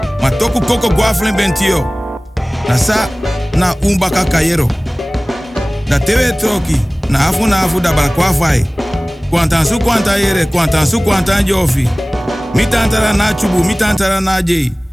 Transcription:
<<
  \new Staff \with { instrumentName = "Analog synth lead" } { \time 4/4 \key e \mixolydian \tempo 4 = 103 d''4. f''8 \tuplet 3/2 { g''8 a''4~ } a''8 r8 | r1 | r1 | r1 |
r1 | r1 | }
  \new Staff \with { instrumentName = "Clean electric guitar" } { \time 4/4 \key e \mixolydian r8 <a' b' f''>16 r8. <a' b' g''>16 r8 <a' b' f''>16 r16 <a' b' f''>16 r4 | r8 <gis' d'' fis''>16 r8. <gis' d'' fis''>16 r16 <gis' d'' fis''>16 r8. <gis' d'' gis''>16 <gis' d'' fis''>16 r8 | r8 <gis' d'' fis''>16 r8. <gis' d'' gis''>16 r8 <gis' d'' fis''>16 r16 <gis' d'' fis''>16 r4 | r8 <gis' d'' fis''>16 r8. <gis' d'' fis''>16 r16 <gis' d'' fis''>16 r8. <gis' d'' gis''>16 <gis' d'' fis''>16 r8 |
r8 <a' b' f''>16 r8. <a' b' g''>16 r8 <a' b' f''>16 r16 <a' b' f''>16 r4 | r8 <gis' d'' fis''>16 r8. <gis' d'' fis''>16 r16 <gis' d'' fis''>16 r8. <gis' d'' gis''>16 <gis' d'' fis''>16 r8 | }
  \new Staff \with { instrumentName = "Horn section" } { \time 4/4 \key e \mixolydian r1 | r4 <b d' gis' d''>16 r16 <b d' gis' d''>16 r2 r16 | r4 <b d' gis' d''>16 r16 <b d' gis' d''>16 r2 r16 | r4 <b d' gis' d''>16 r16 <b d' gis' d''>8. r4. r16 |
r4 <b d' a' d''>16 r16 <b d' a' d''>16 r2 r16 | r4 <b d' gis' d''>16 r16 <b d' gis' d''>16 r2 r16 | }
  \new Staff \with { instrumentName = "Tonewheel organ" } { \time 4/4 \key e \mixolydian r4 <a b d' f'>16 <a b d' f'>8 r16 <a b d' f'>8 <a b d' f'>4~ <a b d' f'>16 r16 | r1 | r1 | r1 |
r1 | r8. <gis b d' fis'>8. r16 <fis gis b d' fis'>8. r16 <gis b d' fis'>8. r16 <gis b d' fis'>16 | }
  \new Staff \with { instrumentName = "Fingered electric bass" } { \clef bass \time 4/4 \key e \mixolydian g,,8 r4 b,,8 r2 | e,,8 r4 gis,,8 b,,16 r16 e,16 r8 e,16 r16 dis,,16 | e,,8 r4 gis,,8 b,,16 r16 e,16 r8 e,16 r16 dis,,16 | e,,8 r4 gis,,16 r16 b,,16 r16 e,16 r8 e,16 r16 fis,,16 |
g,,8 r4 b,,8 r16 d,16 f,16 f,16 g,16 g,,16 r16 dis,,16 | e,,8 r4 gis,,8 b,,16 r16 e,16 r8 e,16 r16 dis,,16 | }
  \new DrumStaff \with { instrumentName = "Drums" } \drummode { \time 4/4 <hh bd>16 <hh sn>16 hh16 <hh bd sn>16 sn16 hh16 <hho bd>16 hh16 r4 r4 | <cymc bd>16 <hh sn>16 hh16 <hh bd sn>16 sn16 hh16 hho16 hh16 <hh bd>16 hh16 <hh bd>16 hh16 sn16 <hh bd>16 hh16 hh16 | <hh bd>16 <hh sn>16 hh16 <hh bd sn>16 sn16 hh16 <hho bd>16 hh16 hh16 hh16 <hh bd>16 hh16 sn16 hh16 <hh bd>16 hh16 | <hh bd>16 <hh sn>16 hh16 <hh bd sn>16 sn16 hh16 hho16 hh16 <hh bd>16 hh16 <hh bd>16 hh16 sn16 <hh bd>16 hh16 hh16 |
<hh bd>16 <hh sn>16 hh16 <hh bd sn>16 sn16 hh16 <hho bd>16 hh16 hh16 hh16 <hh bd>16 hh16 sn16 hh16 <hh bd>16 hh16 | <hh bd>16 <hh sn>16 hh16 <hh bd sn>16 sn16 hh16 hho16 hh16 <hh bd>16 hh16 <hh bd>16 hh16 sn16 <hh bd>16 hh16 hh16 | }
>>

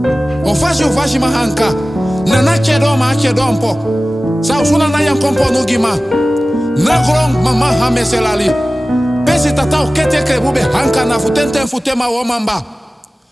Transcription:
\new Staff \with { instrumentName = "Grand piano" } { \time 3/4 \key d \mixolydian \tempo 4 = 78 << { c''4 b'4 a'4 | cis''2~ cis''8 r8 | d''4 c''4 bes'4 | fis''4 e''4 dis''4 |
d''4 c''8. b'16 a'4 | } \\ { d,8 e'8 d'8 e'8 a8 fis8 | a,8 e'8 d'8 e'8 a8 e8 | g,8 g'8 fis'8 g'8 d'8 bes8 | b,,8 fis'8 e'8 fis'8 dis'8 b8 |
d,8 fis'8 e'8 fis'8 e'8 a8 | } >> }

